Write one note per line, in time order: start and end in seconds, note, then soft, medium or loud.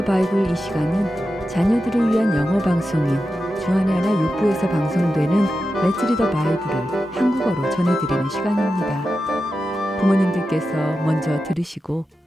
0.00 1.94 B2 medium
0.07 0.21 F3 medium
0.07 0.20 F4 medium
0.07 0.24 B4 medium
0.07 0.54 B5 loud
0.19 0.33 G3 medium
0.19 0.32 G4 medium
0.19 0.36 D5 medium
0.30 0.44 F3 medium
0.30 0.44 F4 medium
0.34 0.47 B4 medium
0.42 0.55 G3 medium
0.42 0.53 G4 medium
0.42 0.56 D5 medium
0.54 0.69 F3 medium
0.54 0.68 F4 medium
0.54 0.71 B4 medium
0.54 1.02 G5 medium
0.67 0.80 G3 medium
0.67 0.80 G4 medium
0.67 0.82 D5 medium
0.78 0.92 F3 medium
0.78 0.92 F4 medium
0.78 0.93 B4 medium
0.91 1.02 G3 medium
0.91 1.01 G4 medium
0.91 1.03 D5 medium
1.02 1.16 F3 medium
1.02 1.16 F4 medium
1.02 1.17 B4 medium
1.02 1.50 F5 loud
1.14 1.27 G3 medium
1.14 1.27 G4 medium
1.14 1.28 D5 medium
1.26 1.40 F3 medium
1.26 1.40 F4 medium
1.26 1.41 B4 medium
1.38 1.49 G3 medium
1.38 1.49 G4 medium
1.38 1.51 D5 medium
1.50 1.63 F3 medium
1.50 1.63 F4 medium
1.50 1.64 B4 medium
1.50 2.00 G5 medium
1.61 1.75 G3 medium
1.61 1.75 G4 medium
1.61 1.76 D5 medium
1.73 1.87 F3 medium
1.73 1.86 F4 medium
1.73 1.88 B4 medium
1.85 1.96 G3 medium
1.85 1.96 G4 medium
1.85 1.97 D5 medium
1.96 2.95 C3 medium
1.96 2.10 D#3 medium
1.96 2.11 D#4 medium
1.96 2.10 C5 medium
1.96 2.22 D#6 loud
2.09 2.23 G3 medium
2.09 2.24 C4 medium
2.09 2.22 D#5 medium
2.21 2.34 D#3 medium
2.21 2.35 D#4 medium
2.21 2.34 C5 medium
2.21 2.45 G6 loud
2.32 2.44 G3 medium
2.32 2.44 C4 medium
2.32 2.43 D#5 medium
2.44 2.58 D#3 medium
2.44 2.58 D#4 medium
2.44 2.57 C5 medium
2.44 2.51 D#6 loud
2.56 2.70 G3 medium
2.56 2.70 C4 medium
2.56 2.69 D#5 medium
2.56 2.69 D6 loud
2.67 2.82 D#3 medium
2.67 2.82 D#4 medium
2.67 2.82 C5 medium
2.67 2.75 C6 medium
2.81 2.91 G3 medium
2.81 2.92 C4 medium
2.81 2.92 D#5 medium
2.81 3.14 B5 loud
2.92 3.87 B2 medium
2.92 3.05 F3 medium
2.92 3.06 F4 medium
2.92 3.06 B4 medium
3.04 3.17 G3 medium
3.04 3.18 G4 medium
3.04 3.17 D5 medium
3.15 3.29 F3 medium
3.15 3.30 F4 medium
3.15 3.28 B4 medium
3.27 3.38 G3 medium
3.27 3.40 G4 medium
3.27 3.39 D5 medium
3.39 3.53 F3 medium
3.39 3.53 F4 medium
3.39 3.52 B4 medium
3.39 3.46 D6 loud
3.51 3.64 G3 medium
3.51 3.65 G4 medium
3.51 3.65 D5 medium
3.63 3.76 F3 medium
3.63 3.77 F4 medium
3.63 3.75 B4 medium
3.63 3.70 C6 loud
3.74 3.86 G3 medium
3.74 3.87 G4 medium
3.74 3.85 D5 medium
3.86 5.58 C3 medium
3.86 4.00 D#3 medium
3.86 4.00 D#4 medium
3.86 3.99 D#5 medium
3.86 4.36 C6 loud
3.98 4.12 G3 medium
3.98 4.12 C4 medium
3.98 4.10 C5 medium
4.08 4.23 D#3 medium
4.08 4.23 D#4 medium
4.08 4.22 D#5 medium
4.21 4.33 G3 medium
4.21 4.33 C4 medium
4.21 4.31 C5 medium
4.32 4.47 D#3 medium
4.32 4.46 D#4 medium
4.32 4.45 D#5 medium
4.32 4.82 G#5 loud
4.44 4.58 G3 medium
4.44 4.58 C4 medium
4.44 4.58 C5 medium
4.56 4.69 D#3 medium
4.56 4.70 D#4 medium
4.56 4.69 D#5 medium
4.67 4.80 G3 medium
4.67 4.78 C4 medium
4.67 4.79 C5 medium
4.79 4.94 D#3 medium
4.79 4.93 D#4 medium
4.79 4.93 D#5 medium
4.79 5.27 G5 loud
4.91 5.05 G3 medium
4.91 5.05 C4 medium
4.91 5.05 C5 medium
5.03 5.16 D#3 medium
5.03 5.17 D#4 medium
5.03 5.17 D#5 medium
5.15 5.26 G3 medium
5.15 5.26 C4 medium
5.15 5.26 C5 medium
5.26 5.39 D#3 medium
5.26 5.39 D#4 medium
5.26 5.41 D#5 medium
5.26 5.74 C6 loud
5.38 5.51 G3 medium
5.38 5.51 C4 medium
5.38 5.51 C5 medium
5.49 5.63 D#3 medium
5.49 5.63 D#4 medium
5.49 5.64 D#5 medium
5.62 5.73 G3 medium
5.62 5.74 C4 medium
5.62 5.74 C5 medium
5.73 5.86 D3 loud
5.73 5.84 G3 medium
5.73 5.85 F4 medium
5.73 5.85 B4 medium
5.73 6.00 D6 loud
5.97 6.09 D3 medium
5.97 6.08 G3 medium
5.97 6.09 F4 medium
5.97 6.08 B4 medium
5.97 6.21 E6 loud
6.21 6.33 D3 loud
6.21 6.31 G3 medium
6.21 6.32 F4 medium
6.21 6.31 B4 medium
6.21 6.26 D6 loud
6.33 6.44 C6 loud
6.44 6.56 D3 medium
6.44 6.55 G3 medium
6.44 6.56 F4 medium
6.44 6.55 B4 medium
6.44 6.50 B5 loud
6.56 6.94 A5 loud
6.68 6.79 D3 medium
6.68 6.79 G3 medium
6.68 6.79 F4 medium
6.68 6.79 B4 medium
6.92 7.03 D3 medium
6.92 7.03 G3 medium
6.92 7.03 F4 medium
6.92 7.03 B4 medium
7.15 7.27 D3 loud
7.15 7.26 G3 medium
7.15 7.26 F4 medium
7.15 7.27 B4 medium
7.15 7.64 B5 loud
7.39 7.50 D3 medium
7.39 7.50 G3 medium
7.39 7.50 F4 medium
7.39 7.51 B4 medium
7.62 7.73 C3 loud
7.62 7.73 G3 medium
7.62 7.74 E4 medium
7.62 7.74 C5 medium
7.62 7.88 C6 loud
7.86 7.97 C3 medium
7.86 7.97 G3 medium
7.86 7.98 E4 medium
7.86 7.97 C5 medium
7.86 8.09 E6 loud
8.09 8.21 C3 medium
8.09 8.20 G3 medium
8.09 8.21 E4 medium
8.09 8.21 C5 medium
8.09 8.15 D6 loud
8.23 8.33 C6 loud
8.33 8.44 C3 medium
8.33 8.43 G3 medium
8.33 8.44 E4 medium
8.33 8.44 C5 medium
8.33 8.39 B5 loud
8.45 9.06 A5 loud
8.57 8.67 F2 medium
8.57 8.68 A3 medium
8.57 8.68 D4 medium
8.57 8.68 D5 medium
8.81 8.92 F2 medium
8.81 8.91 A3 medium
8.81 8.92 D4 medium
8.81 8.91 D5 medium
9.04 9.15 F2 medium
9.04 9.15 A3 medium
9.04 9.15 D4 medium
9.04 9.16 D5 medium
9.04 9.53 D6 loud
9.28 9.39 F2 medium
9.28 9.39 A3 medium
9.28 9.39 D4 medium
9.28 9.39 D5 medium
9.52 10.43 G2 medium
9.52 10.44 G3 loud
9.52 10.02 G4 medium
9.52 10.49 D5 medium
9.52 9.77 B5 loud
9.75 10.01 D6 loud
10.00 10.50 F4 medium
10.00 10.11 C6 loud
10.14 10.26 B5 loud
10.24 10.39 A5 loud
10.37 10.48 G5 medium
10.47 11.44 A2 medium
10.47 10.95 C4 medium
10.47 10.96 E4 medium
10.47 10.95 C5 medium
10.47 10.98 E5 loud
10.96 11.45 C4 medium
10.96 11.45 E4 medium
10.96 11.45 C5 medium
10.96 11.23 A5 loud
11.22 11.48 F5 medium
11.45 11.53 G2 medium
11.45 11.53 C4 medium
11.45 11.53 E4 medium
11.45 11.53 C5 medium
11.45 11.53 G5 medium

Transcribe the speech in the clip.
Bible 이 시간은 자녀들을 위한 영어 방송인 주안의 하나 6부에서 방송되는 Let's Read the Bible을 한국어로 전해드리는 시간입니다. 부모님들께서 먼저 들으시고